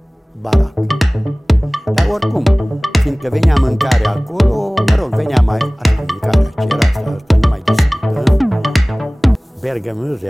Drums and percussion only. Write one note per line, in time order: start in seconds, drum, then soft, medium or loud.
0.53 kick loud
0.90 low woodblock soft
1.01 finger snap medium
1.01 kick loud
1.50 kick loud
1.74 low woodblock soft
1.98 finger snap medium
1.98 kick loud
2.22 low woodblock soft
2.46 kick loud
2.84 low woodblock medium
2.95 finger snap medium
2.95 kick loud
3.43 kick loud
3.57 kick medium
3.57 low woodblock medium
3.81 low woodblock medium
3.92 finger snap medium
3.92 kick loud
4.05 low woodblock medium
4.40 kick loud
4.77 low woodblock medium
4.88 finger snap medium
4.88 kick loud
5.37 kick loud
5.61 low woodblock soft
5.85 finger snap medium
5.85 kick loud
6.09 low woodblock medium
6.34 kick loud
6.71 low woodblock medium
6.82 finger snap medium
6.82 kick loud
7.30 kick loud
7.44 kick medium
7.44 low woodblock medium
7.68 low woodblock medium
7.79 finger snap medium
7.79 kick loud
7.92 low woodblock medium
8.27 kick loud
8.40 mid tom medium
8.65 low woodblock medium
8.75 finger snap medium
8.75 kick loud
9.24 kick loud
9.24 mid tom medium